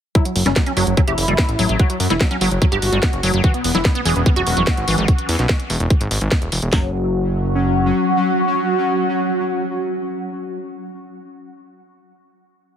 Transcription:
0.15 0.24 F#3 medium
0.15 0.21 E4 loud
0.15 kick loud
0.15 closed hi-hat medium
0.25 0.31 F#3 medium
0.25 closed hi-hat medium
0.36 0.43 F#1 medium
0.36 0.41 F#3 medium
0.36 open hi-hat loud
0.46 0.53 F#1 medium
0.46 0.49 G3 loud
0.46 0.52 C#4 medium
0.46 snare soft
0.46 closed hi-hat medium
0.56 0.62 F#3 medium
0.56 kick loud
0.56 snare loud
0.56 closed hi-hat medium
0.66 0.72 F#3 medium
0.66 0.72 C#4 loud
0.66 closed hi-hat medium
0.77 0.84 F#1 medium
0.77 0.86 F#3 loud
0.77 0.83 F#4 loud
0.77 open hi-hat loud
0.87 0.94 F#1 medium
0.87 0.93 F#3 medium
0.87 closed hi-hat medium
0.97 1.03 F#3 medium
0.97 1.01 F#3 loud
0.97 kick loud
0.97 closed hi-hat medium
1.08 1.15 F#1 medium
1.08 1.71 E4 loud
1.08 1.13 G4 loud
1.08 closed hi-hat medium
1.18 1.25 F#1 medium
1.18 open hi-hat loud
1.28 1.35 F#1 medium
1.28 1.34 G3 medium
1.28 closed hi-hat medium
1.38 kick loud
1.38 snare loud
1.38 closed hi-hat medium
1.49 1.56 A1 medium
1.49 closed hi-hat medium
1.59 1.66 A1 medium
1.59 1.68 F#3 loud
1.59 open hi-hat loud
1.69 1.76 A1 medium
1.69 1.78 F#3 medium
1.69 closed hi-hat medium
1.79 1.88 F#3 medium
1.79 1.85 F#4 loud
1.79 kick loud
1.79 closed hi-hat medium
1.90 1.96 F#3 medium
1.90 closed hi-hat medium
2.00 2.07 F#2 medium
2.00 2.06 F#3 medium
2.00 open hi-hat loud
2.10 2.18 E1 medium
2.10 2.14 G3 loud
2.10 2.16 E4 loud
2.10 snare soft
2.10 closed hi-hat medium
2.21 2.26 F#3 medium
2.21 kick loud
2.21 snare loud
2.21 closed hi-hat medium
2.31 2.37 F#3 medium
2.31 2.37 C#4 loud
2.31 closed hi-hat medium
2.41 2.48 F#1 medium
2.41 2.50 F#3 loud
2.41 2.47 F#4 loud
2.41 open hi-hat loud
2.51 2.59 F#1 medium
2.51 2.57 F#3 medium
2.51 closed hi-hat medium
2.62 2.67 F#3 medium
2.62 2.65 F#3 loud
2.62 kick loud
2.62 closed hi-hat medium
2.72 2.79 G1 medium
2.72 3.36 F#4 loud
2.72 2.78 G4 loud
2.72 closed hi-hat medium
2.82 2.90 G1 medium
2.82 open hi-hat loud
2.92 3.00 G1 medium
2.92 2.98 G3 medium
2.92 closed hi-hat medium
3.03 kick loud
3.03 snare loud
3.03 closed hi-hat medium
3.13 3.20 F#1 medium
3.13 closed hi-hat medium
3.23 3.31 F#1 loud
3.23 3.32 F#3 loud
3.23 open hi-hat loud
3.34 3.41 F#1 medium
3.34 3.42 F#3 medium
3.34 closed hi-hat medium
3.44 3.53 E3 medium
3.44 5.12 F#3 medium
3.44 5.12 C#4 medium
3.44 3.50 F#4 loud
3.44 kick loud
3.44 closed hi-hat medium
3.54 3.60 B3 medium
3.54 closed hi-hat medium
3.64 3.72 E1 medium
3.64 3.70 B3 medium
3.64 open hi-hat loud
3.75 3.82 E1 medium
3.75 3.78 F#3 loud
3.75 3.80 E4 loud
3.75 snare soft
3.75 closed hi-hat medium
3.85 3.91 B3 medium
3.85 kick loud
3.85 snare loud
3.85 closed hi-hat medium
3.95 4.01 B3 loud
3.95 4.01 B3 medium
3.95 closed hi-hat medium
4.05 4.13 E1 loud
4.05 4.14 E3 loud
4.05 4.11 G#4 loud
4.05 open hi-hat loud
4.16 4.23 E1 medium
4.16 4.22 B3 medium
4.16 closed hi-hat medium
4.26 4.30 E3 loud
4.26 4.32 B3 medium
4.26 kick loud
4.26 closed hi-hat medium
4.36 4.44 E1 medium
4.36 5.00 F#4 loud
4.36 4.42 F#4 loud
4.36 closed hi-hat medium
4.47 4.54 E1 medium
4.47 open hi-hat loud
4.57 4.64 E1 medium
4.57 4.63 F#3 medium
4.57 closed hi-hat medium
4.67 kick loud
4.67 snare loud
4.67 closed hi-hat medium
4.77 4.85 G#1 medium
4.77 closed hi-hat medium
4.88 4.95 G#1 medium
4.88 4.97 E3 loud
4.88 open hi-hat loud
4.98 5.05 G#1 medium
4.98 5.07 E3 medium
4.98 closed hi-hat medium
5.08 kick loud
5.08 closed hi-hat medium
5.18 closed hi-hat medium
5.29 5.36 E2 medium
5.29 open hi-hat loud
5.39 5.46 B1 medium
5.39 snare soft
5.39 closed hi-hat medium
5.49 kick loud
5.49 snare loud
5.49 closed hi-hat medium
5.60 closed hi-hat medium
5.70 5.77 E1 loud
5.70 open hi-hat loud
5.80 5.87 E1 medium
5.80 closed hi-hat medium
5.90 kick loud
5.90 closed hi-hat medium
6.01 6.08 G#1 medium
6.01 closed hi-hat medium
6.11 6.18 G#1 medium
6.11 open hi-hat loud
6.21 6.29 G#1 medium
6.21 closed hi-hat medium
6.32 kick loud
6.32 snare loud
6.32 closed hi-hat medium
6.42 6.49 E1 medium
6.42 closed hi-hat medium
6.52 6.59 E1 medium
6.52 open hi-hat loud
6.62 6.70 E1 medium
6.62 closed hi-hat medium
6.73 7.92 F#1 loud
6.73 6.92 F#3 medium
6.73 10.82 F#3 medium
6.73 10.81 C#4 medium
6.73 10.77 F#4 loud
6.73 kick loud
6.73 snare loud

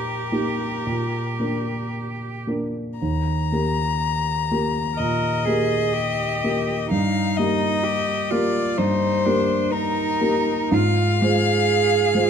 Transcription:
0.00 0.87 A#2 soft
0.00 0.28 A#3 soft
0.00 0.28 D#4 soft
0.00 0.28 G4 soft
0.00 2.42 G4 soft
0.00 1.91 A#4 soft
0.32 0.82 A#3 soft
0.32 0.82 D#4 soft
0.32 0.83 G4 soft
0.87 1.38 A#2 soft
1.40 2.42 A#3 soft
1.40 2.43 D4 soft
1.40 2.43 A#4 soft
2.47 2.96 A#3 soft
2.47 2.97 D4 soft
2.47 2.97 A#4 soft
2.99 3.50 D#2 soft
2.99 4.99 A#5 medium
3.52 4.46 A#3 soft
3.52 4.47 G4 soft
3.52 4.47 A#4 soft
4.51 4.95 A#3 soft
4.51 4.95 G4 soft
4.51 4.95 A#4 soft
4.96 5.46 A#2 soft
4.96 5.46 A#4 medium
4.96 6.91 D#5 medium
5.45 6.40 A#3 soft
5.45 6.40 G4 soft
5.45 5.95 G#4 soft
5.45 6.40 A#4 soft
5.93 6.89 G4 soft
6.44 6.88 A#3 soft
6.44 6.88 G4 soft
6.44 6.88 A#4 soft
6.90 7.37 G2 soft
6.90 7.85 D#4 medium
6.90 7.39 F5 medium
7.37 8.28 A#3 soft
7.37 8.28 G4 soft
7.37 8.28 A#4 soft
7.37 8.32 D#5 medium
7.84 8.32 G4 medium
8.31 8.75 A#3 soft
8.31 8.79 F4 soft
8.31 8.75 G4 soft
8.31 8.75 A#4 soft
8.31 8.80 D5 medium
8.78 9.24 G2 soft
8.78 9.27 D#4 medium
8.78 9.74 C5 medium
9.26 10.18 A#3 soft
9.26 9.72 D4 soft
9.26 10.18 G4 soft
9.26 10.18 A#4 soft
9.71 10.75 D#4 medium
9.71 10.73 A#4 medium
10.21 10.69 A#3 soft
10.21 10.69 G4 soft
10.21 10.69 A#4 soft
10.72 11.20 G#2 medium
10.72 11.25 F4 medium
10.72 12.29 F5 medium
11.22 12.12 G#3 soft
11.22 12.12 F4 soft
11.22 12.29 G#4 medium
11.22 12.12 C5 soft
12.15 12.29 G#3 soft
12.15 12.29 F4 soft
12.15 12.29 C5 soft

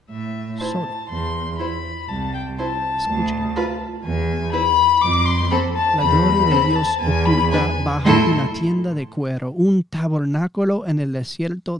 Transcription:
0.10 0.52 A2 soft
0.10 0.57 E5 soft
0.60 0.68 E4 soft
0.60 0.68 C5 soft
0.60 1.09 A5 medium
1.10 1.51 E2 soft
1.10 1.58 C6 medium
1.59 1.67 E4 soft
1.59 1.68 C5 soft
1.59 2.10 B5 medium
2.09 2.50 C2 medium
2.09 2.33 A5 medium
2.34 2.42 G5 medium
2.58 2.67 E4 soft
2.58 2.67 C5 soft
2.58 3.78 A5 medium
3.07 3.48 D2 medium
3.56 3.64 F4 medium
3.56 3.64 B4 medium
4.04 4.45 E2 medium
4.04 4.49 G#5 medium
4.52 4.61 E4 medium
4.52 4.61 B4 medium
4.52 5.03 B5 loud
5.02 5.43 F2 medium
5.02 5.27 D6 loud
5.26 5.50 C6 medium
5.51 5.59 C4 medium
5.51 5.59 A4 medium
5.51 5.59 B5 medium
5.75 6.00 A5 loud
6.00 6.43 E2 medium
6.00 6.77 B5 medium
6.51 6.59 C4 medium
6.51 6.59 A4 medium
6.76 7.00 A5 medium
7.01 7.44 E2 medium
7.01 7.27 G#5 medium
7.26 7.50 B5 loud
7.51 7.60 D4 medium
7.51 7.61 B4 medium
7.51 8.03 G#5 medium
8.04 8.34 A2 medium
8.04 8.34 E4 medium
8.04 8.35 A4 medium
8.04 8.33 C6 medium

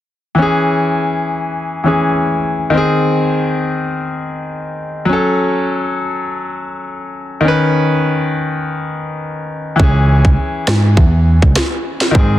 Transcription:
0.35 1.81 E3 medium
0.35 1.83 C#4 medium
0.42 1.85 G#4 medium
1.84 2.73 E3 medium
1.84 2.74 C#4 medium
1.84 2.75 G#4 medium
2.70 5.03 D#3 medium
2.70 5.05 C4 medium
2.77 5.07 G#4 medium
5.05 7.38 F#3 medium
5.05 7.40 C#4 medium
5.13 7.42 A4 medium
7.41 9.74 D#3 medium
7.41 9.76 C#4 medium
7.48 9.78 B4 medium
9.76 10.34 C#2 loud
9.76 12.09 E3 medium
9.76 12.11 C#4 medium
9.76 kick loud
9.83 12.13 G#4 medium
10.25 kick medium
10.67 10.95 G#2 medium
10.67 cross-stick loud
10.67 snare loud
10.97 11.38 E2 loud
10.97 kick medium
11.42 11.55 C#2 medium
11.42 kick loud
11.56 cross-stick medium
11.56 snare loud
12.01 snare medium
12.11 12.39 G#2 loud
12.11 12.39 D#3 medium
12.11 12.39 C4 medium
12.11 kick loud
12.19 12.39 G#4 medium

